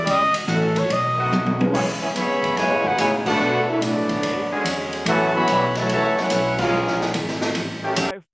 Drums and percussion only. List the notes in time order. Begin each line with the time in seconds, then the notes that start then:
0.07 ride
0.34 ride
0.48 hi-hat pedal
0.76 kick, ride
0.90 ride
1.32 hi-hat pedal, high tom
1.46 high tom
1.61 high tom
1.74 kick, crash
2.16 hi-hat pedal, ride
2.43 kick, ride
2.57 snare, ride
2.84 kick
2.98 hi-hat pedal, ride
3.26 kick, crash
3.82 hi-hat pedal, ride
4.09 kick, ride
4.23 ride
4.65 hi-hat pedal, ride
4.93 ride
5.06 ride
5.47 hi-hat pedal, ride
5.75 snare, ride
5.89 ride
6.17 snare
6.30 hi-hat pedal, ride
6.58 kick, crash
6.87 snare
7.01 snare
7.14 hi-hat pedal, ride
7.28 snare
7.41 snare
7.55 ride
7.96 hi-hat pedal, ride